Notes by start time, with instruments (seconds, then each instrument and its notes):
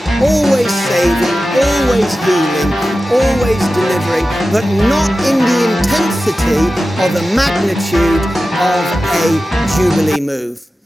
0.06 overdriven electric guitar A#2 A#3, kick, crash
0.17 overdriven electric guitar G2
0.24 overdriven electric guitar G2, kick, crash
0.44 overdriven electric guitar G2, snare, tambourine, crash
0.54 snare
0.64 overdriven electric guitar G3 G4, crash
0.83 overdriven electric guitar C3 C4, crash
1.03 overdriven electric guitar A#2 A#3, kick, crash
1.22 overdriven electric guitar G2 G3, snare, tambourine, crash
1.42 overdriven electric guitar F3 F4, crash
1.52 overdriven electric guitar D3 D4, snare
1.60 overdriven electric guitar G2 G3, kick, crash
1.82 kick, crash
1.92 overdriven electric guitar G2
2.02 snare, crash
2.12 muted overdriven electric guitar stroke, snare
2.19 overdriven electric guitar F2 F3, transistor combo organ F#4 G4, crash
2.43 crash
2.62 overdriven electric guitar G2, kick, crash
2.71 overdriven electric guitar G2 G3
2.82 transistor combo organ G4, snare, crash
2.92 overdriven electric guitar G2
3.02 transistor combo organ D4, crash
3.12 snare
3.20 overdriven electric guitar A#2 A#3, kick, crash
3.25 transistor combo organ F4
3.29 overdriven electric guitar G2
3.41 overdriven electric guitar G2, transistor combo organ D4, kick, crash
3.60 overdriven electric guitar G2, transistor combo organ B3 D4, snare, crash
3.71 snare
3.81 overdriven electric guitar C3 C4, crash
3.92 overdriven electric guitar G2
4.01 crash
4.20 kick, crash
4.30 overdriven electric guitar F3 F4
4.40 overdriven electric guitar G2, snare, crash
4.60 overdriven electric guitar G2, crash
4.79 overdriven electric guitar G2 G3, transistor combo organ D5, kick, crash
4.99 transistor combo organ E5, kick, crash
5.10 overdriven electric guitar G2
5.17 transistor combo organ D5, snare, crash
5.29 muted overdriven electric guitar stroke, snare
5.39 overdriven electric guitar F2 F3, transistor combo organ B4, crash
5.59 transistor combo organ A4, crash
5.79 overdriven electric guitar G2, transistor combo organ B4, kick, crash
5.89 overdriven electric guitar G2 G3
5.98 transistor combo organ A4, snare, crash
6.10 overdriven electric guitar G2
6.18 transistor combo organ G4, crash
6.38 overdriven electric guitar A#2 A#3, transistor combo organ E4, kick, crash
6.49 overdriven electric guitar G2
6.56 overdriven electric guitar G2, transistor combo organ B3 G4, kick, crash
6.77 overdriven electric guitar G2, snare, crash
6.87 snare
6.96 overdriven electric guitar C3 C4, crash
7.07 overdriven electric guitar G2
7.16 crash
7.35 kick, crash
7.46 overdriven electric guitar F3 F4
7.55 overdriven electric guitar G2, snare, crash
7.76 overdriven electric guitar G2, crash
7.93 overdriven electric guitar G2 G3, transistor combo organ D5, kick, crash
8.13 transistor combo organ E5, kick, crash
8.23 overdriven electric guitar G2
8.35 transistor combo organ D5, snare, tambourine, crash
8.44 muted overdriven electric guitar stroke, snare
8.52 overdriven electric guitar F2 F3, transistor combo organ B4, crash
8.73 transistor combo organ A4, crash
8.91 overdriven electric guitar G2, transistor combo organ B4, kick, crash
9.03 overdriven electric guitar G2 G3
9.11 transistor combo organ A4, snare, tambourine, crash
9.23 overdriven electric guitar G2
9.32 transistor combo organ G4, crash
9.51 overdriven electric guitar A#2 A#3, transistor combo organ E4, kick, crash
9.63 overdriven electric guitar G2
9.70 overdriven electric guitar G2, transistor combo organ B3 G4, kick, crash
9.90 overdriven electric guitar G2, snare, tambourine, crash
10.10 overdriven electric guitar G3 G4, transistor combo organ A4, crash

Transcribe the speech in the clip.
always saving, always healing, always delivering, but not in the intensity or the magnitude of a Jubilee move.